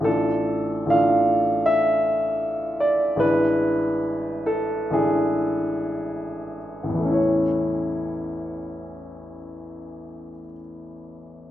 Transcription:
grand piano
0.00 A1 A3 D4 F4 A4
0.86 A1 A3 D4 F5
0.90 F4
1.66 E5
2.80 D5
3.16 A1 G#3 D4 E4 B4
4.46 A4
4.90 A1 G#3 D4 E4 G#4
6.83 A1
6.89 E2
6.94 E3
6.99 A3
7.05 C#4
7.10 E4 C#5

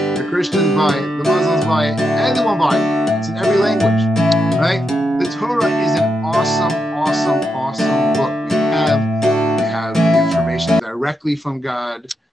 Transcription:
steel-string acoustic guitar
Already playing: G2 D3 G3 B3 G4
0.52 D3 G3 B3 G4
0.89 D3
1.25 D3 A3 D4 F#4
1.61 A2
1.97 D3 A3 D4 F#4
2.35 D3
2.70 D3 A3 D4 F#4
3.07 A2
3.43 D3 A3 D4 F#4
3.62 D4 F#4
3.80 A2
4.16 E3 A3 C#4 E4
4.52 B2
4.89 C#3
5.25 D3
5.60 D3 A3 D4 F#4
5.97 A2
6.33 D3 A3 D4 F#4
6.70 D3
7.05 D3 A3 D4 F#4
7.25 D4 F#4
7.42 A2
7.78 D3 A3 D4 F#4
8.15 D3
8.50 D3 A3 D4 F#4
8.87 A2
9.22 D3 A3 D4 F#4
9.58 A2
9.95 E3 A3 C#4 E4
10.14 C#4 E4
10.31 E2
10.67 E3 A3 C#4 E4

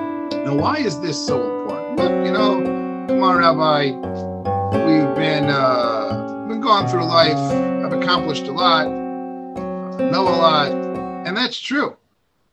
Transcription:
steel-string acoustic guitar
Already playing: G2 B3 D4 E4
0.31 D4
0.58 G2
1.28 G2 B3
1.69 D4
1.97 D2 F#3 C4 F#4
2.38 C4
2.65 D2 F#4
3.08 C4
3.35 D2
4.03 F#2
4.45 G2
4.72 A2 A3 C#4 G4
5.16 C#4
5.43 A2 G4
5.83 C#4
6.10 A2
6.80 B2
7.22 C#3
7.49 D2 F#3 C4 F#4
7.91 C4
8.17 D2 F#4
8.59 C4
8.86 D2
9.56 D2 F#3
9.99 C4
10.25 D2 F#3 C4 F#4
10.68 C4
10.94 D2 F#4

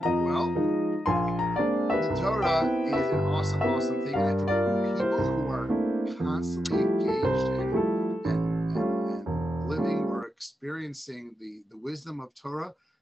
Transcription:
grand piano
0.03 F2 F3 D#5 A#5
0.55 F3 G#3 D#4
1.06 A#1 F5 G#5 C6
1.39 A#5
1.56 G#3 A#3 C4 D4 D5
1.90 G4 B4 E5
2.10 C2
2.42 B4 E5 G5
2.61 B3 C4 E4
2.93 G4 B4 E5
3.12 G1
3.61 B3 C4 E4 G4 B4 E5
4.13 G2 G3 A#4 D5 F5
4.48 F4 A#4 D5
4.66 G3 A#3 F4
5.00 E4 G4 C5
5.18 C2
5.69 A3 A#3 C4 D4 E4
6.20 F2
6.70 F3 G3 A3 E4 G4
7.08 A4
7.23 C2 C5
7.59 G4
7.72 F3 G3 A3 E4 G#4
7.76 A4
8.25 A1
8.75 G3 A3 C#4 F4
9.26 E1
9.77 G3 A3 C#4 F4

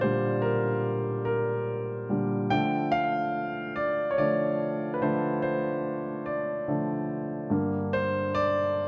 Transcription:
grand piano
Already playing: A#2 D3 G3 D5
0.01 A#2 D3 G3 C5
0.42 A#4
1.25 A#4
2.09 A#2 D3 G3
2.50 D3 F3 A3 G5
2.92 F5
3.76 D5
4.11 C#5
4.18 D3 F3 A3 D5
4.94 B4
5.01 D3 F3 A3 C5
5.42 C5
6.26 D5
6.68 D3 F3 A3
7.50 G2 D3 A#3
7.93 C5
8.35 D5

